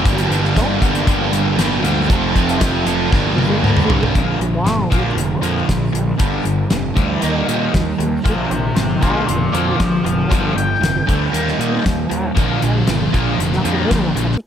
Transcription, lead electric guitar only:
\new Staff \with { instrumentName = "Lead electric guitar" } { \time 4/4 \key bes \major \tempo 4 = 117 r1 | r1 | r1 | r1 |
<g' c''>8 <g' c''>8 <g' c''>8 <bes' d''>8 <bes' d''>8 <bes' d''>8 <c'' f''>8 <c'' f''>8 | <c'' f''>8 g''4 r2 r8 | r1 | }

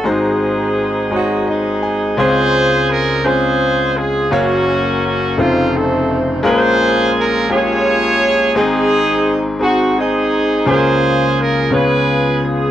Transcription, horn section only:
\new Staff \with { instrumentName = "Horn section" } { \time 6/8 \key des \major \tempo 4. = 57 << { aes'4. ges'8 aes'4 | c''4 bes'8 c''4 aes'8 | ges'4 ges'8 f'8 a'8 r8 | c''4 bes'8 des''4. |
aes'4 r8 ges'8 aes'4 | c''4 bes'8 ces''4 aes'8 | } \\ { <c' ees'>2 <c' ees'>4 | <f' aes'>4. <f' aes'>4. | <bes des'>4. <a c'>4. | <f' aes'>4. <f' aes'>4. |
<c' ees'>4. r8 <c' ees'>4 | <f' aes'>4. <f' aes'>4. | } >> }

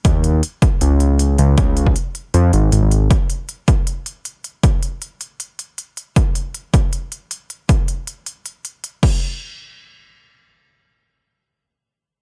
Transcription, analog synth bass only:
\new Staff \with { instrumentName = "Analog synth bass" } { \clef bass \time 4/4 \key des \lydian \tempo 4 = 157 ees,4 r4 des,4. des,8 | r2 f,8 aes,,8 aes,,16 aes,,8. | r1 | r1 |
r1 | r1 | r1 | r1 | }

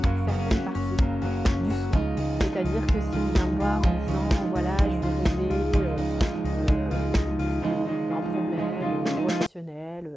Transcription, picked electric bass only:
\new Staff \with { instrumentName = "Picked electric bass" } { \clef bass \time 4/4 \key cis \mixolydian \tempo 4 = 126 fis,,8 fis,,8. r16 fis,,8 fis,,8 fis,,8 fis,,8 fis,,8 | cis,8 cis,8. r16 cis,8 cis,8 cis,8 cis,8 cis,8 | cis,8 cis,8. r16 cis,8 cis,8 cis,8 cis,8 cis,8 | cis,8 cis,8. r16 cis,8 cis,8 cis,8 cis,8 cis,8 |
r1 | }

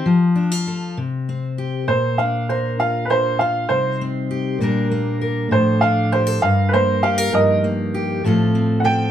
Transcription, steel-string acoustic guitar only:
\new Staff \with { instrumentName = "Steel-string acoustic guitar" } { \time 6/8 \key c \dorian \tempo 4. = 66 << { r8 d'16 f'16 a'8 r8 c'8 g'8 | r8 d'8 bes'8 f'8 d'8 f'8 | r8 c'8 g'8 <g bes d' bes'>8 bes8 bes'8 | r8 d'8 g'16 a'16 r8 bes8 g'16 bes'16 |
r8 bes8 g'8 <f c' f' a'>8 c'8 a'8 | } \\ { f4. c4. | bes,2. | c4. bes,4. | a,4. g,4. |
g,4. a,4. | } >> }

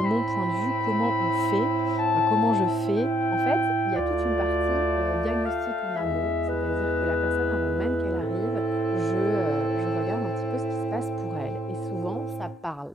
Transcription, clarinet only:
\new Staff \with { instrumentName = "Clarinet" } { \time 4/4 \key a \minor \tempo 4 = 58 b''2 a''8 r8 g''4 | d''4. f''8 e''8 b'4. | a'2.~ a'8 r8 | }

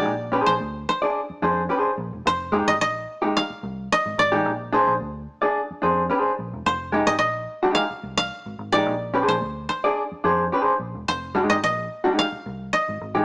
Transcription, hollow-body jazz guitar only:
\new Staff \with { instrumentName = "Hollow-body jazz guitar" } { \time 4/4 \key f \dorian \tempo 4 = 109 r8 <d' aes' c''>16 r4 <d' aes' d''>16 r8 <d' aes' c''>16 r16 <d' aes' c''>16 r8. | r8 <aes ees' g'>16 r4 <aes ees' g'>16 r4. r16 <aes ees' g'>16 | r8 <d' aes' c''>16 r4 <d' aes' d''>16 r8 <d' aes' c''>16 r16 <d' aes' c''>16 r8. | r8 <aes ees' g'>16 r4 <aes ees' g'>16 r4. r16 <aes ees' g'>16 |
r8 <d' aes' c''>16 r4 <d' aes' d''>16 r8 <d' aes' c''>16 r16 <d' aes' c''>16 r8. | r8 <aes ees' g'>16 r4 <aes ees' g'>16 r4. r16 <aes ees' g'>16 | }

